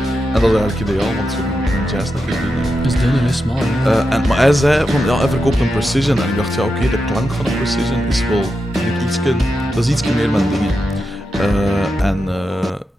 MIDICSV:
0, 0, Header, 1, 8, 480
1, 0, Start_track
1, 0, Tempo, 645856
1, 279, Time_signature, 4, 2, 24, 8
1, 9438, End_track
2, 0, Start_track
2, 0, Title_t, "Tonewheel organ"
2, 0, Program_c, 0, 16
2, 0, Note_on_c, 0, 67, 72
2, 0, Note_on_c, 0, 70, 71
2, 0, Note_on_c, 0, 74, 66
2, 265, Note_off_c, 0, 67, 0
2, 266, Note_off_c, 0, 70, 0
2, 266, Note_off_c, 0, 74, 0
2, 285, Note_on_c, 0, 59, 61
2, 287, Note_on_c, 0, 64, 68
2, 287, Note_on_c, 0, 71, 66
2, 288, Note_on_c, 0, 76, 66
2, 2183, Note_off_c, 0, 59, 0
2, 2184, Note_off_c, 0, 64, 0
2, 2184, Note_off_c, 0, 71, 0
2, 2185, Note_off_c, 0, 76, 0
2, 2195, Note_on_c, 0, 64, 69
2, 2197, Note_on_c, 0, 71, 66
2, 2201, Note_on_c, 0, 76, 65
2, 4098, Note_off_c, 0, 64, 0
2, 4102, Note_off_c, 0, 71, 0
2, 4102, Note_off_c, 0, 76, 0
2, 4103, Note_on_c, 0, 58, 67
2, 4103, Note_on_c, 0, 70, 64
2, 4105, Note_on_c, 0, 65, 69
2, 4108, Note_on_c, 0, 77, 69
2, 6012, Note_off_c, 0, 58, 0
2, 6012, Note_off_c, 0, 70, 0
2, 6013, Note_off_c, 0, 65, 0
2, 6015, Note_off_c, 0, 77, 0
2, 6034, Note_on_c, 0, 58, 70
2, 6035, Note_on_c, 0, 65, 65
2, 6035, Note_on_c, 0, 70, 70
2, 7938, Note_off_c, 0, 58, 0
2, 7938, Note_off_c, 0, 70, 0
2, 7939, Note_off_c, 0, 65, 0
2, 9438, End_track
3, 0, Start_track
3, 0, Title_t, "Twelve-string acoustic guitar"
3, 0, Program_c, 1, 25
3, 7942, Note_on_c, 1, 50, 73
3, 7943, Note_on_c, 1, 43, 71
3, 7949, Note_on_c, 1, 58, 72
3, 7950, Note_on_c, 1, 55, 80
3, 7951, Note_on_c, 1, 62, 79
3, 7956, Note_on_c, 1, 70, 85
3, 8303, Note_off_c, 1, 70, 0
3, 8311, Note_off_c, 1, 43, 0
3, 8311, Note_off_c, 1, 50, 0
3, 8311, Note_on_c, 1, 70, 50
3, 8314, Note_off_c, 1, 58, 0
3, 8314, Note_off_c, 1, 62, 0
3, 8315, Note_off_c, 1, 55, 0
3, 8322, Note_on_c, 1, 62, 50
3, 8327, Note_on_c, 1, 58, 45
3, 8329, Note_on_c, 1, 55, 40
3, 8436, Note_off_c, 1, 70, 0
3, 8441, Note_off_c, 1, 62, 0
3, 8444, Note_off_c, 1, 58, 0
3, 8445, Note_off_c, 1, 55, 0
3, 8447, Note_on_c, 1, 43, 66
3, 8450, Note_on_c, 1, 50, 72
3, 8452, Note_on_c, 1, 55, 76
3, 8452, Note_on_c, 1, 58, 73
3, 8458, Note_on_c, 1, 62, 85
3, 8462, Note_on_c, 1, 70, 86
3, 8672, Note_off_c, 1, 55, 0
3, 8680, Note_on_c, 1, 55, 57
3, 8682, Note_off_c, 1, 62, 0
3, 8683, Note_off_c, 1, 43, 0
3, 8683, Note_off_c, 1, 58, 0
3, 8685, Note_off_c, 1, 50, 0
3, 8687, Note_off_c, 1, 70, 0
3, 8691, Note_on_c, 1, 62, 62
3, 8692, Note_on_c, 1, 58, 59
3, 8696, Note_on_c, 1, 70, 62
3, 9037, Note_off_c, 1, 70, 0
3, 9040, Note_off_c, 1, 55, 0
3, 9042, Note_off_c, 1, 62, 0
3, 9046, Note_off_c, 1, 58, 0
3, 9046, Note_on_c, 1, 70, 53
3, 9051, Note_on_c, 1, 62, 51
3, 9059, Note_on_c, 1, 58, 44
3, 9062, Note_on_c, 1, 55, 42
3, 9152, Note_off_c, 1, 55, 0
3, 9161, Note_on_c, 1, 55, 60
3, 9163, Note_off_c, 1, 58, 0
3, 9163, Note_off_c, 1, 70, 0
3, 9165, Note_off_c, 1, 62, 0
3, 9172, Note_on_c, 1, 58, 54
3, 9177, Note_on_c, 1, 62, 64
3, 9182, Note_on_c, 1, 70, 62
3, 9273, Note_off_c, 1, 70, 0
3, 9277, Note_off_c, 1, 62, 0
3, 9280, Note_off_c, 1, 55, 0
3, 9281, Note_off_c, 1, 58, 0
3, 9282, Note_on_c, 1, 70, 47
3, 9286, Note_on_c, 1, 62, 47
3, 9290, Note_on_c, 1, 58, 43
3, 9296, Note_on_c, 1, 55, 44
3, 9397, Note_off_c, 1, 55, 0
3, 9399, Note_off_c, 1, 70, 0
3, 9400, Note_off_c, 1, 58, 0
3, 9400, Note_off_c, 1, 62, 0
3, 9401, Note_on_c, 1, 43, 74
3, 9402, Note_on_c, 1, 50, 68
3, 9406, Note_on_c, 1, 55, 82
3, 9408, Note_on_c, 1, 58, 69
3, 9408, Note_on_c, 1, 70, 80
3, 9409, Note_on_c, 1, 62, 73
3, 9438, Note_off_c, 1, 43, 0
3, 9438, Note_off_c, 1, 50, 0
3, 9438, Note_off_c, 1, 55, 0
3, 9438, Note_off_c, 1, 58, 0
3, 9438, Note_off_c, 1, 62, 0
3, 9438, Note_off_c, 1, 70, 0
3, 9438, End_track
4, 0, Start_track
4, 0, Title_t, "Overdriven electric guitar"
4, 0, Program_c, 2, 29
4, 0, Note_on_c, 2, 48, 100
4, 271, Note_off_c, 2, 48, 0
4, 276, Note_on_c, 2, 40, 97
4, 511, Note_off_c, 2, 40, 0
4, 520, Note_on_c, 2, 40, 66
4, 712, Note_off_c, 2, 40, 0
4, 763, Note_on_c, 2, 48, 96
4, 1234, Note_off_c, 2, 48, 0
4, 1243, Note_on_c, 2, 41, 102
4, 1474, Note_off_c, 2, 41, 0
4, 1479, Note_on_c, 2, 40, 70
4, 1671, Note_off_c, 2, 40, 0
4, 1724, Note_on_c, 2, 40, 97
4, 2193, Note_off_c, 2, 40, 0
4, 2202, Note_on_c, 2, 40, 108
4, 2433, Note_off_c, 2, 40, 0
4, 2442, Note_on_c, 2, 40, 69
4, 2633, Note_off_c, 2, 40, 0
4, 2679, Note_on_c, 2, 48, 98
4, 3152, Note_off_c, 2, 48, 0
4, 3164, Note_on_c, 2, 41, 104
4, 3395, Note_off_c, 2, 41, 0
4, 3401, Note_on_c, 2, 40, 68
4, 3593, Note_off_c, 2, 40, 0
4, 3644, Note_on_c, 2, 40, 99
4, 4115, Note_off_c, 2, 40, 0
4, 4121, Note_on_c, 2, 46, 105
4, 4341, Note_off_c, 2, 46, 0
4, 4350, Note_on_c, 2, 46, 77
4, 4547, Note_off_c, 2, 46, 0
4, 4594, Note_on_c, 2, 53, 100
4, 5069, Note_off_c, 2, 53, 0
4, 5072, Note_on_c, 2, 48, 92
4, 5309, Note_off_c, 2, 48, 0
4, 5314, Note_on_c, 2, 46, 71
4, 5509, Note_off_c, 2, 46, 0
4, 5551, Note_on_c, 2, 46, 99
4, 6022, Note_off_c, 2, 46, 0
4, 6031, Note_on_c, 2, 46, 104
4, 6254, Note_off_c, 2, 46, 0
4, 6263, Note_on_c, 2, 46, 73
4, 6463, Note_off_c, 2, 46, 0
4, 6509, Note_on_c, 2, 53, 100
4, 6987, Note_off_c, 2, 53, 0
4, 6990, Note_on_c, 2, 48, 100
4, 7224, Note_off_c, 2, 48, 0
4, 7227, Note_on_c, 2, 46, 63
4, 7426, Note_off_c, 2, 46, 0
4, 7466, Note_on_c, 2, 50, 104
4, 7946, Note_off_c, 2, 50, 0
4, 7951, Note_on_c, 2, 43, 90
4, 8179, Note_off_c, 2, 43, 0
4, 8437, Note_on_c, 2, 41, 88
4, 8671, Note_off_c, 2, 41, 0
4, 8675, Note_on_c, 2, 51, 89
4, 8910, Note_off_c, 2, 51, 0
4, 8919, Note_on_c, 2, 43, 64
4, 9111, Note_off_c, 2, 43, 0
4, 9438, End_track
5, 0, Start_track
5, 0, Title_t, "Fingered electric bass"
5, 0, Program_c, 3, 33
5, 0, Note_on_c, 3, 36, 88
5, 250, Note_off_c, 3, 36, 0
5, 276, Note_on_c, 3, 28, 89
5, 501, Note_off_c, 3, 28, 0
5, 526, Note_on_c, 3, 28, 82
5, 746, Note_off_c, 3, 28, 0
5, 764, Note_on_c, 3, 36, 75
5, 1212, Note_off_c, 3, 36, 0
5, 1241, Note_on_c, 3, 29, 83
5, 1463, Note_off_c, 3, 29, 0
5, 1485, Note_on_c, 3, 28, 81
5, 1706, Note_off_c, 3, 28, 0
5, 1716, Note_on_c, 3, 28, 87
5, 2168, Note_off_c, 3, 28, 0
5, 2199, Note_on_c, 3, 28, 89
5, 2423, Note_off_c, 3, 28, 0
5, 2440, Note_on_c, 3, 28, 81
5, 2663, Note_off_c, 3, 28, 0
5, 2672, Note_on_c, 3, 36, 80
5, 3126, Note_off_c, 3, 36, 0
5, 3159, Note_on_c, 3, 29, 90
5, 3383, Note_off_c, 3, 29, 0
5, 3401, Note_on_c, 3, 28, 76
5, 3624, Note_off_c, 3, 28, 0
5, 3634, Note_on_c, 3, 28, 84
5, 4087, Note_off_c, 3, 28, 0
5, 4115, Note_on_c, 3, 34, 90
5, 4340, Note_off_c, 3, 34, 0
5, 4360, Note_on_c, 3, 34, 84
5, 4583, Note_off_c, 3, 34, 0
5, 4598, Note_on_c, 3, 41, 86
5, 5049, Note_off_c, 3, 41, 0
5, 5079, Note_on_c, 3, 36, 92
5, 5303, Note_off_c, 3, 36, 0
5, 5312, Note_on_c, 3, 34, 72
5, 5539, Note_off_c, 3, 34, 0
5, 5558, Note_on_c, 3, 34, 85
5, 6009, Note_off_c, 3, 34, 0
5, 6034, Note_on_c, 3, 34, 94
5, 6260, Note_off_c, 3, 34, 0
5, 6271, Note_on_c, 3, 34, 78
5, 6498, Note_off_c, 3, 34, 0
5, 6513, Note_on_c, 3, 41, 80
5, 6967, Note_off_c, 3, 41, 0
5, 6989, Note_on_c, 3, 36, 93
5, 7217, Note_off_c, 3, 36, 0
5, 7238, Note_on_c, 3, 34, 80
5, 7462, Note_off_c, 3, 34, 0
5, 7476, Note_on_c, 3, 38, 84
5, 7928, Note_off_c, 3, 38, 0
5, 7954, Note_on_c, 3, 31, 77
5, 8180, Note_off_c, 3, 31, 0
5, 8438, Note_on_c, 3, 29, 77
5, 8662, Note_off_c, 3, 29, 0
5, 8676, Note_on_c, 3, 39, 84
5, 8901, Note_off_c, 3, 39, 0
5, 8917, Note_on_c, 3, 31, 69
5, 9141, Note_off_c, 3, 31, 0
5, 9438, End_track
6, 0, Start_track
6, 0, Title_t, "Muted fingered electric bass strokes"
6, 8199, Note_on_c, 9, 29, 36
6, 8273, Note_off_c, 9, 29, 0
6, 9438, End_track
7, 0, Start_track
7, 0, Title_t, "Muted overdriven electric guitar strokes"
7, 8188, Note_on_c, 9, 29, 55
7, 8262, Note_off_c, 9, 29, 0
7, 9438, End_track
8, 0, Start_track
8, 0, Title_t, "Drums"
8, 31, Note_on_c, 9, 42, 60
8, 41, Note_on_c, 9, 54, 79
8, 105, Note_off_c, 9, 42, 0
8, 115, Note_off_c, 9, 54, 0
8, 162, Note_on_c, 9, 54, 31
8, 236, Note_off_c, 9, 54, 0
8, 272, Note_on_c, 9, 42, 82
8, 276, Note_on_c, 9, 36, 92
8, 276, Note_on_c, 9, 54, 31
8, 346, Note_off_c, 9, 42, 0
8, 350, Note_off_c, 9, 54, 0
8, 351, Note_off_c, 9, 36, 0
8, 514, Note_on_c, 9, 42, 62
8, 515, Note_on_c, 9, 54, 82
8, 588, Note_off_c, 9, 42, 0
8, 589, Note_off_c, 9, 54, 0
8, 634, Note_on_c, 9, 38, 30
8, 708, Note_off_c, 9, 38, 0
8, 756, Note_on_c, 9, 42, 82
8, 756, Note_on_c, 9, 54, 87
8, 757, Note_on_c, 9, 38, 106
8, 830, Note_off_c, 9, 42, 0
8, 830, Note_off_c, 9, 54, 0
8, 832, Note_off_c, 9, 38, 0
8, 997, Note_on_c, 9, 42, 72
8, 1000, Note_on_c, 9, 54, 75
8, 1072, Note_off_c, 9, 42, 0
8, 1075, Note_off_c, 9, 54, 0
8, 1122, Note_on_c, 9, 54, 29
8, 1196, Note_off_c, 9, 54, 0
8, 1239, Note_on_c, 9, 36, 96
8, 1241, Note_on_c, 9, 42, 88
8, 1247, Note_on_c, 9, 54, 28
8, 1313, Note_off_c, 9, 36, 0
8, 1315, Note_off_c, 9, 42, 0
8, 1321, Note_off_c, 9, 54, 0
8, 1367, Note_on_c, 9, 54, 26
8, 1441, Note_off_c, 9, 54, 0
8, 1486, Note_on_c, 9, 42, 70
8, 1560, Note_off_c, 9, 42, 0
8, 1604, Note_on_c, 9, 38, 30
8, 1608, Note_on_c, 9, 54, 68
8, 1678, Note_off_c, 9, 38, 0
8, 1683, Note_off_c, 9, 54, 0
8, 1723, Note_on_c, 9, 42, 91
8, 1725, Note_on_c, 9, 38, 105
8, 1726, Note_on_c, 9, 54, 87
8, 1797, Note_off_c, 9, 42, 0
8, 1799, Note_off_c, 9, 38, 0
8, 1801, Note_off_c, 9, 54, 0
8, 1854, Note_on_c, 9, 54, 27
8, 1929, Note_off_c, 9, 54, 0
8, 1961, Note_on_c, 9, 42, 75
8, 1970, Note_on_c, 9, 54, 74
8, 2035, Note_off_c, 9, 42, 0
8, 2044, Note_off_c, 9, 54, 0
8, 2091, Note_on_c, 9, 54, 26
8, 2166, Note_off_c, 9, 54, 0
8, 2200, Note_on_c, 9, 36, 92
8, 2201, Note_on_c, 9, 42, 87
8, 2213, Note_on_c, 9, 54, 27
8, 2274, Note_off_c, 9, 36, 0
8, 2275, Note_off_c, 9, 42, 0
8, 2287, Note_off_c, 9, 54, 0
8, 2440, Note_on_c, 9, 42, 67
8, 2451, Note_on_c, 9, 54, 67
8, 2514, Note_off_c, 9, 42, 0
8, 2525, Note_off_c, 9, 54, 0
8, 2681, Note_on_c, 9, 54, 86
8, 2685, Note_on_c, 9, 42, 93
8, 2687, Note_on_c, 9, 38, 104
8, 2755, Note_off_c, 9, 54, 0
8, 2759, Note_off_c, 9, 42, 0
8, 2761, Note_off_c, 9, 38, 0
8, 2913, Note_on_c, 9, 54, 70
8, 2923, Note_on_c, 9, 42, 75
8, 2987, Note_off_c, 9, 54, 0
8, 2998, Note_off_c, 9, 42, 0
8, 3045, Note_on_c, 9, 54, 25
8, 3119, Note_off_c, 9, 54, 0
8, 3158, Note_on_c, 9, 36, 102
8, 3158, Note_on_c, 9, 42, 89
8, 3162, Note_on_c, 9, 54, 25
8, 3232, Note_off_c, 9, 42, 0
8, 3233, Note_off_c, 9, 36, 0
8, 3237, Note_off_c, 9, 54, 0
8, 3286, Note_on_c, 9, 54, 24
8, 3360, Note_off_c, 9, 54, 0
8, 3400, Note_on_c, 9, 42, 65
8, 3475, Note_off_c, 9, 42, 0
8, 3516, Note_on_c, 9, 54, 64
8, 3520, Note_on_c, 9, 38, 33
8, 3590, Note_off_c, 9, 54, 0
8, 3595, Note_off_c, 9, 38, 0
8, 3631, Note_on_c, 9, 42, 88
8, 3633, Note_on_c, 9, 38, 109
8, 3634, Note_on_c, 9, 54, 82
8, 3705, Note_off_c, 9, 42, 0
8, 3707, Note_off_c, 9, 38, 0
8, 3708, Note_off_c, 9, 54, 0
8, 3754, Note_on_c, 9, 54, 26
8, 3828, Note_off_c, 9, 54, 0
8, 3871, Note_on_c, 9, 42, 61
8, 3872, Note_on_c, 9, 54, 70
8, 3945, Note_off_c, 9, 42, 0
8, 3946, Note_off_c, 9, 54, 0
8, 3997, Note_on_c, 9, 54, 25
8, 4072, Note_off_c, 9, 54, 0
8, 4111, Note_on_c, 9, 42, 85
8, 4115, Note_on_c, 9, 36, 93
8, 4185, Note_off_c, 9, 42, 0
8, 4189, Note_off_c, 9, 36, 0
8, 4345, Note_on_c, 9, 54, 64
8, 4353, Note_on_c, 9, 42, 65
8, 4420, Note_off_c, 9, 54, 0
8, 4428, Note_off_c, 9, 42, 0
8, 4477, Note_on_c, 9, 38, 29
8, 4552, Note_off_c, 9, 38, 0
8, 4591, Note_on_c, 9, 42, 82
8, 4591, Note_on_c, 9, 54, 76
8, 4593, Note_on_c, 9, 38, 101
8, 4666, Note_off_c, 9, 42, 0
8, 4666, Note_off_c, 9, 54, 0
8, 4667, Note_off_c, 9, 38, 0
8, 4830, Note_on_c, 9, 42, 69
8, 4833, Note_on_c, 9, 54, 66
8, 4904, Note_off_c, 9, 42, 0
8, 4907, Note_off_c, 9, 54, 0
8, 4950, Note_on_c, 9, 54, 27
8, 5024, Note_off_c, 9, 54, 0
8, 5074, Note_on_c, 9, 36, 105
8, 5075, Note_on_c, 9, 42, 88
8, 5076, Note_on_c, 9, 54, 23
8, 5149, Note_off_c, 9, 36, 0
8, 5149, Note_off_c, 9, 42, 0
8, 5150, Note_off_c, 9, 54, 0
8, 5192, Note_on_c, 9, 54, 22
8, 5267, Note_off_c, 9, 54, 0
8, 5314, Note_on_c, 9, 42, 64
8, 5388, Note_off_c, 9, 42, 0
8, 5429, Note_on_c, 9, 54, 57
8, 5434, Note_on_c, 9, 38, 29
8, 5503, Note_off_c, 9, 54, 0
8, 5508, Note_off_c, 9, 38, 0
8, 5547, Note_on_c, 9, 54, 76
8, 5550, Note_on_c, 9, 42, 96
8, 5551, Note_on_c, 9, 38, 102
8, 5622, Note_off_c, 9, 54, 0
8, 5624, Note_off_c, 9, 42, 0
8, 5626, Note_off_c, 9, 38, 0
8, 5666, Note_on_c, 9, 54, 24
8, 5740, Note_off_c, 9, 54, 0
8, 5786, Note_on_c, 9, 54, 62
8, 5791, Note_on_c, 9, 42, 68
8, 5860, Note_off_c, 9, 54, 0
8, 5866, Note_off_c, 9, 42, 0
8, 5904, Note_on_c, 9, 54, 25
8, 5979, Note_off_c, 9, 54, 0
8, 6029, Note_on_c, 9, 42, 92
8, 6029, Note_on_c, 9, 54, 22
8, 6032, Note_on_c, 9, 36, 93
8, 6103, Note_off_c, 9, 42, 0
8, 6103, Note_off_c, 9, 54, 0
8, 6106, Note_off_c, 9, 36, 0
8, 6144, Note_on_c, 9, 54, 24
8, 6219, Note_off_c, 9, 54, 0
8, 6259, Note_on_c, 9, 54, 63
8, 6270, Note_on_c, 9, 42, 69
8, 6334, Note_off_c, 9, 54, 0
8, 6344, Note_off_c, 9, 42, 0
8, 6380, Note_on_c, 9, 54, 24
8, 6454, Note_off_c, 9, 54, 0
8, 6496, Note_on_c, 9, 54, 79
8, 6506, Note_on_c, 9, 42, 94
8, 6508, Note_on_c, 9, 38, 99
8, 6570, Note_off_c, 9, 54, 0
8, 6581, Note_off_c, 9, 42, 0
8, 6582, Note_off_c, 9, 38, 0
8, 6622, Note_on_c, 9, 54, 23
8, 6697, Note_off_c, 9, 54, 0
8, 6739, Note_on_c, 9, 54, 68
8, 6748, Note_on_c, 9, 42, 74
8, 6814, Note_off_c, 9, 54, 0
8, 6822, Note_off_c, 9, 42, 0
8, 6859, Note_on_c, 9, 54, 24
8, 6933, Note_off_c, 9, 54, 0
8, 6984, Note_on_c, 9, 42, 99
8, 6984, Note_on_c, 9, 54, 24
8, 6991, Note_on_c, 9, 36, 105
8, 7058, Note_off_c, 9, 42, 0
8, 7058, Note_off_c, 9, 54, 0
8, 7065, Note_off_c, 9, 36, 0
8, 7099, Note_on_c, 9, 54, 24
8, 7173, Note_off_c, 9, 54, 0
8, 7226, Note_on_c, 9, 54, 25
8, 7230, Note_on_c, 9, 42, 70
8, 7301, Note_off_c, 9, 54, 0
8, 7304, Note_off_c, 9, 42, 0
8, 7343, Note_on_c, 9, 54, 62
8, 7354, Note_on_c, 9, 38, 32
8, 7417, Note_off_c, 9, 54, 0
8, 7429, Note_off_c, 9, 38, 0
8, 7467, Note_on_c, 9, 54, 84
8, 7476, Note_on_c, 9, 38, 65
8, 7541, Note_off_c, 9, 54, 0
8, 7550, Note_off_c, 9, 38, 0
8, 7585, Note_on_c, 9, 54, 25
8, 7660, Note_off_c, 9, 54, 0
8, 7705, Note_on_c, 9, 54, 70
8, 7711, Note_on_c, 9, 38, 88
8, 7780, Note_off_c, 9, 54, 0
8, 7785, Note_off_c, 9, 38, 0
8, 7830, Note_on_c, 9, 54, 24
8, 7831, Note_on_c, 9, 38, 85
8, 7905, Note_off_c, 9, 38, 0
8, 7905, Note_off_c, 9, 54, 0
8, 7951, Note_on_c, 9, 36, 91
8, 7953, Note_on_c, 9, 42, 46
8, 8026, Note_off_c, 9, 36, 0
8, 8027, Note_off_c, 9, 42, 0
8, 8428, Note_on_c, 9, 42, 49
8, 8429, Note_on_c, 9, 38, 93
8, 8502, Note_off_c, 9, 42, 0
8, 8504, Note_off_c, 9, 38, 0
8, 8552, Note_on_c, 9, 36, 68
8, 8626, Note_off_c, 9, 36, 0
8, 8792, Note_on_c, 9, 38, 30
8, 8867, Note_off_c, 9, 38, 0
8, 8911, Note_on_c, 9, 42, 55
8, 8913, Note_on_c, 9, 36, 105
8, 8985, Note_off_c, 9, 42, 0
8, 8987, Note_off_c, 9, 36, 0
8, 9385, Note_on_c, 9, 42, 57
8, 9386, Note_on_c, 9, 38, 101
8, 9438, Note_off_c, 9, 38, 0
8, 9438, Note_off_c, 9, 42, 0
8, 9438, End_track
0, 0, End_of_file